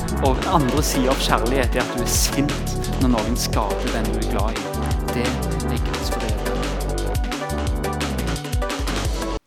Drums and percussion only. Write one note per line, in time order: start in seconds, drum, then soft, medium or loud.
0.08 closed hi-hat medium
0.17 cabasa soft
0.26 kick loud
0.26 closed hi-hat medium
0.26 cabasa medium
0.34 snare soft
0.43 snare loud
0.43 closed hi-hat medium
0.43 closed hi-hat loud
0.51 kick medium
0.60 closed hi-hat medium
0.60 cabasa medium
0.69 snare loud
0.69 closed hi-hat medium
0.77 kick loud
0.77 closed hi-hat medium
0.86 snare soft
0.86 cabasa soft
0.94 snare soft
0.94 closed hi-hat medium
0.94 cabasa medium
1.03 snare soft
1.12 snare loud
1.12 closed hi-hat medium
1.20 snare soft
1.29 snare medium
1.29 closed hi-hat medium
1.29 cabasa medium
1.38 closed hi-hat soft
1.46 closed hi-hat medium
1.55 cabasa soft
1.63 kick loud
1.63 closed hi-hat medium
1.63 cabasa medium
1.72 snare soft
1.81 snare loud
1.81 closed hi-hat medium
1.98 closed hi-hat medium
1.98 cabasa medium
2.07 snare medium
2.15 kick loud
2.15 closed hi-hat medium
2.24 cabasa soft
2.32 snare soft
2.32 closed hi-hat medium
2.32 cabasa medium
2.50 snare loud
2.50 closed hi-hat medium
2.58 snare soft
2.58 closed hi-hat soft
2.67 closed hi-hat medium
2.67 cabasa medium
2.76 closed hi-hat soft
2.84 closed hi-hat medium
2.93 snare medium
2.93 cabasa soft
3.01 kick loud
3.01 closed hi-hat medium
3.01 cabasa medium
3.10 snare soft
3.19 snare loud
3.19 closed hi-hat medium
3.27 kick medium
3.36 closed hi-hat medium
3.36 cabasa medium
3.53 kick loud
3.53 closed hi-hat medium
3.62 snare soft
3.62 cabasa soft
3.70 snare soft
3.70 closed hi-hat medium
3.70 cabasa medium
3.79 snare soft
3.88 snare loud
3.88 closed hi-hat medium
3.96 snare soft
4.05 snare medium
4.05 closed hi-hat medium
4.05 cabasa medium
4.13 closed hi-hat soft
4.22 closed hi-hat medium
4.31 cabasa soft
4.39 kick loud
4.39 closed hi-hat medium
4.39 cabasa medium
4.48 snare soft
4.57 snare loud
4.57 closed hi-hat medium
4.74 closed hi-hat medium
4.74 cabasa medium
4.82 snare medium
4.91 kick loud
4.91 closed hi-hat loud
4.91 closed hi-hat medium
5.00 cabasa soft
5.08 snare soft
5.08 closed hi-hat medium
5.08 cabasa medium
5.26 snare loud
5.26 closed hi-hat medium
5.34 snare soft
5.43 closed hi-hat medium
5.43 cabasa medium
5.51 closed hi-hat soft
5.60 closed hi-hat medium
5.69 cabasa soft
5.77 kick loud
5.77 closed hi-hat medium
5.77 cabasa medium
5.86 snare soft
5.94 snare loud
5.94 closed hi-hat medium
6.03 kick medium
6.12 closed hi-hat medium
6.12 cabasa medium
6.20 snare loud
6.20 closed hi-hat medium
6.29 kick loud
6.29 closed hi-hat loud
6.29 closed hi-hat medium
6.38 snare soft
6.38 cabasa soft
6.46 snare soft
6.46 closed hi-hat medium
6.46 cabasa medium
6.55 snare soft
6.63 snare loud
6.63 closed hi-hat loud
6.63 closed hi-hat medium
6.72 snare soft
6.81 closed hi-hat medium
6.81 cabasa medium
6.89 closed hi-hat soft
6.98 closed hi-hat medium
7.06 cabasa soft
7.15 kick loud
7.15 closed hi-hat medium
7.15 cabasa medium
7.24 snare soft
7.32 snare loud
7.32 closed hi-hat loud
7.32 closed hi-hat medium
7.50 closed hi-hat medium
7.50 cabasa medium
7.58 snare medium
7.67 kick loud
7.67 closed hi-hat loud
7.67 closed hi-hat medium
7.76 cabasa soft
7.84 snare soft
7.84 closed hi-hat medium
7.84 cabasa medium
7.93 closed hi-hat soft
8.01 snare loud
8.01 closed hi-hat medium
8.01 closed hi-hat loud
8.10 snare soft
8.10 closed hi-hat soft
8.10 cabasa soft
8.19 snare medium
8.19 closed hi-hat medium
8.19 cabasa medium
8.27 snare soft
8.27 closed hi-hat soft
8.36 closed hi-hat medium
8.36 closed hi-hat loud
8.44 snare medium
8.44 cabasa soft
8.53 kick loud
8.53 closed hi-hat medium
8.53 cabasa medium
8.62 snare soft
8.62 closed hi-hat soft
8.70 snare loud
8.70 closed hi-hat medium
8.70 closed hi-hat loud
8.79 kick medium
8.79 snare loud
8.79 closed hi-hat medium
8.79 cabasa soft
8.88 snare loud
8.88 snare medium
8.88 closed hi-hat medium
8.88 cabasa medium
8.96 snare loud
8.96 snare medium
8.96 closed hi-hat medium
9.05 kick loud
9.05 closed hi-hat medium
9.05 closed hi-hat loud
9.05 crash loud
9.13 snare soft
9.13 cabasa soft
9.22 snare soft
9.22 closed hi-hat medium
9.22 cabasa medium
9.31 snare soft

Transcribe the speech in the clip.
Og andre sida av kjærlighet er at du er sint når noen skader den du er glad i. Det er Guds vrede.